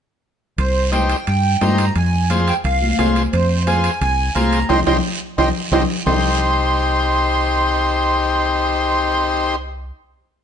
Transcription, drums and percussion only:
0.58 high conga, high timbale, long guiro
0.93 high conga, high timbale, short guiro
1.10 high timbale, short guiro
1.27 high conga, high timbale, long guiro
1.61 high conga, high timbale, low timbale, short guiro
1.78 high timbale, short guiro
1.96 high conga, high timbale, long guiro
2.30 high conga, high timbale, short guiro
2.47 high timbale, short guiro
2.64 high conga, high timbale, long guiro
2.82 high conga
2.99 high conga, high timbale, low timbale, short guiro
3.16 high timbale, short guiro
3.33 high timbale, long guiro
3.67 high conga, high timbale, short guiro
3.84 high timbale, short guiro
4.01 high conga, high timbale, long guiro
4.35 high conga, high timbale, short guiro
4.53 high timbale, short guiro
4.70 low conga, high timbale, long guiro
4.87 low conga, high timbale, long guiro
5.38 low conga, high timbale, long guiro
5.72 low conga, high timbale, long guiro
6.06 low conga, low timbale, long guiro

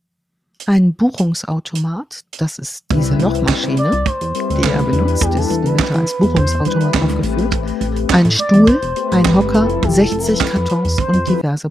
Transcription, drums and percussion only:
0.60 closed hi-hat
1.18 closed hi-hat
1.75 closed hi-hat
2.33 closed hi-hat
2.90 kick, closed hi-hat, muted conga
3.06 closed hi-hat
3.20 closed hi-hat, muted conga
3.35 closed hi-hat
3.48 kick, snare, clap, high conga
3.63 closed hi-hat
3.77 closed hi-hat, muted conga
3.92 closed hi-hat
4.06 kick, closed hi-hat, muted conga
4.21 closed hi-hat
4.35 closed hi-hat
4.50 closed hi-hat
4.64 kick, snare, clap, high conga
4.79 closed hi-hat, high conga
4.93 closed hi-hat
5.08 closed hi-hat
5.21 kick, closed hi-hat, muted conga
5.37 closed hi-hat
5.50 closed hi-hat, muted conga
5.66 closed hi-hat
5.79 kick, snare, clap, high conga
5.94 closed hi-hat
6.08 closed hi-hat
6.23 closed hi-hat
6.37 kick, closed hi-hat, muted conga, low conga
6.51 closed hi-hat
6.65 closed hi-hat, low conga
6.81 closed hi-hat
6.94 kick, snare, clap, high conga
7.09 closed hi-hat, high conga
7.23 closed hi-hat
7.38 closed hi-hat
7.52 kick, closed hi-hat, muted conga
7.67 closed hi-hat
7.81 closed hi-hat, muted conga
7.96 closed hi-hat
8.10 kick, snare, clap, high conga
8.25 closed hi-hat
8.38 closed hi-hat, muted conga
8.53 closed hi-hat
8.67 kick, closed hi-hat, muted conga
8.82 closed hi-hat
8.96 closed hi-hat
9.12 closed hi-hat
9.25 kick, snare, clap, high conga
9.40 closed hi-hat, high conga
9.54 closed hi-hat
9.69 closed hi-hat
9.83 kick, closed hi-hat, muted conga
9.98 closed hi-hat
10.12 closed hi-hat, muted conga
10.27 closed hi-hat
10.41 kick, snare, clap, high conga
10.56 closed hi-hat
10.69 closed hi-hat
10.85 closed hi-hat
10.98 kick, closed hi-hat, muted conga, low conga
11.13 closed hi-hat
11.27 closed hi-hat, low conga

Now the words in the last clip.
ein Buchungsautomat, das ist diese Lochmaschine, die er benutzt, ist, die wird da als Buchungsautomat aufgeführt, ein Stuhl, ein Hocker, 60 Kartons und diverse